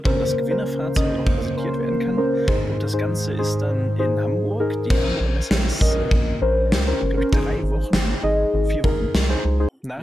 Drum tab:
CC |--------|--------|x-------|--------|
SD |--------|--------|--o---o-|--o---o-|
BD |o--oo---|o-------|o--oo---|o----o--|